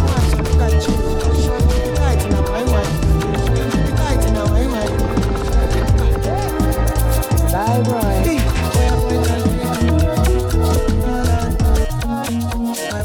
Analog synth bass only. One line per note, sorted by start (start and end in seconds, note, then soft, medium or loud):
0.00 0.12 E2 medium
0.17 0.42 D2 loud
0.53 0.78 D2 loud
0.88 1.01 D2 medium
1.06 1.19 D2 medium
1.24 1.49 D2 medium
1.60 1.72 D2 medium
1.95 2.21 D2 medium
2.31 2.44 D2 medium
2.67 2.79 D2 medium
2.85 2.97 D2 medium
3.03 3.28 A1 loud
3.38 3.63 A1 loud
3.74 3.87 A1 medium
3.92 4.04 A1 medium
4.10 4.35 A1 medium
4.45 4.58 A1 medium
4.81 5.06 A1 medium
5.17 5.29 A1 medium
5.53 5.65 A1 medium
5.70 5.83 A1 medium
5.88 6.14 A1 loud
6.24 6.49 A1 loud
6.60 6.72 A1 medium
6.78 6.90 A1 medium
6.96 7.21 A1 medium
7.31 7.56 A1 medium
7.67 7.92 A2 loud
8.03 8.28 A1 medium
8.38 8.51 A1 loud
8.56 8.69 E2 loud
8.74 8.99 E2 loud
9.10 9.35 E2 loud
9.45 9.58 E2 medium
9.63 9.76 E2 medium
9.81 10.06 E2 medium
10.17 10.29 E2 medium
10.53 10.78 E2 medium
10.88 11.01 E2 medium
11.24 11.37 E2 medium
11.42 11.55 E2 medium
11.60 11.85 D2 loud